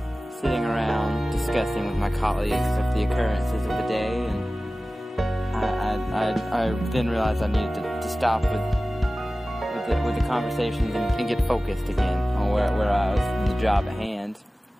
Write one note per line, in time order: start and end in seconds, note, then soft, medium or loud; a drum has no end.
0.00 0.11 A#1 medium
0.00 0.43 D#3 medium
0.00 0.47 D#3 medium
0.00 0.43 D#4 medium
0.00 0.43 F#4 medium
0.00 0.47 F#4 medium
0.00 0.45 A#4 medium
0.00 0.47 D#5 medium
0.00 0.45 F5 medium
0.00 0.47 F#5 medium
0.44 1.30 D2 medium
0.44 2.50 D3 medium
0.44 1.30 D3 medium
0.44 2.50 D4 medium
0.44 0.81 F4 medium
0.44 2.50 A#4 medium
0.44 0.82 A#4 medium
0.44 0.82 D5 medium
0.44 0.82 F5 medium
0.88 1.38 F4 medium
0.88 1.38 A#4 medium
0.88 1.38 D5 medium
0.88 1.38 G#5 medium
1.34 1.89 A#1 medium
1.48 2.46 F4 medium
1.48 2.46 A#4 medium
1.48 2.46 D5 medium
1.48 2.47 F5 medium
1.93 2.48 F1 medium
2.51 3.66 B1 medium
2.51 3.36 B2 medium
2.51 5.15 B3 medium
2.51 5.15 D#4 medium
2.51 3.00 F#4 medium
2.51 9.87 F#4 medium
2.51 3.00 B4 medium
2.51 3.01 D#5 medium
2.51 3.01 F#5 medium
3.10 3.60 F#4 medium
3.10 3.60 B4 medium
3.10 3.60 D#5 medium
3.10 3.60 F5 medium
3.69 4.25 B1 medium
3.69 4.67 F#4 medium
3.69 4.68 B4 medium
3.69 4.68 D#5 medium
3.69 4.68 F#5 medium
4.29 4.85 F#1 medium
5.18 6.03 F#1 medium
5.18 9.87 A#3 medium
5.18 7.52 C#4 medium
5.18 5.55 F#4 medium
5.18 5.55 A#4 medium
5.18 5.55 C#5 medium
5.18 5.55 F#5 medium
5.62 6.11 F#4 medium
5.62 6.11 A#4 medium
5.62 6.11 C#5 medium
5.62 6.12 F#5 medium
6.07 6.66 A#1 medium
6.20 7.19 F#4 medium
6.20 7.19 A#4 medium
6.20 7.19 C#5 medium
6.20 7.20 F#5 medium
6.36 snare soft
6.66 7.21 C#2 medium
6.66 high tom medium
6.81 high tom soft
6.96 mid tom medium
7.25 7.53 C#2 medium
7.25 floor tom medium
7.40 floor tom medium
7.54 8.39 D#2 medium
7.54 8.39 D#3 medium
7.54 9.89 D#3 medium
7.54 7.79 F#4 medium
7.54 7.79 A#4 medium
7.54 7.79 D#5 medium
7.54 7.79 F5 medium
7.54 11.95 F5 medium
7.54 kick medium
7.83 8.33 F#4 medium
7.83 8.33 A#4 medium
7.83 8.33 D#5 medium
7.83 8.33 F5 medium
8.43 8.99 G#1 medium
8.43 9.41 F#4 medium
8.43 9.03 A#4 medium
8.43 9.03 D#5 medium
8.43 9.03 F5 medium
8.43 kick medium
8.73 kick medium
9.02 9.58 A#1 medium
9.02 9.17 G#5 soft
9.02 9.17 F6 soft
9.02 kick medium
9.17 9.45 F#5 soft
9.17 9.45 D#6 medium
9.47 9.61 F5 soft
9.47 9.61 C#6 soft
9.62 9.76 C#5 medium
9.62 9.76 A#5 medium
9.76 9.90 A#4 soft
9.76 10.04 F#5 soft
9.91 10.76 D2 medium
9.91 11.96 D3 medium
9.91 10.76 D3 medium
9.91 11.96 D4 medium
9.91 10.28 F4 medium
9.91 10.28 A#4 medium
9.91 11.96 A#4 medium
9.91 10.28 D5 medium
9.91 10.28 F5 medium
10.20 kick medium
10.34 10.84 F4 medium
10.34 10.84 A#4 medium
10.34 10.85 D5 medium
10.34 10.85 F5 medium
10.80 11.35 A#1 medium
10.80 kick medium
10.94 11.92 F4 medium
10.94 11.93 A#4 medium
10.94 11.93 D5 medium
10.94 11.93 F5 medium
11.09 kick medium
11.39 11.94 F1 medium
11.39 kick medium
11.98 13.13 B1 medium
11.98 12.83 B2 medium
11.98 14.06 F#3 medium
11.98 14.06 B3 medium
11.98 14.06 D#4 medium
11.98 12.47 F#4 medium
11.98 12.47 B4 medium
11.98 12.47 D#5 medium
11.98 12.48 F#5 medium
11.98 kick medium
12.57 13.06 F#4 medium
12.57 13.07 B4 medium
12.57 13.07 D#5 medium
12.57 13.07 F#5 medium
13.16 13.72 B1 medium
13.16 14.06 F#4 medium
13.16 14.06 B4 medium
13.16 14.06 D#5 medium
13.16 14.06 F#5 medium
13.16 kick medium
13.46 kick medium
13.76 14.06 F#1 medium
13.76 kick medium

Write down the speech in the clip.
sitting around discussing with my colleagues of the occurrences of the day, and I, I, I, I then realized I needed to, to stop with with the with the conversations and, and get focused again on where where I was in the job at hand.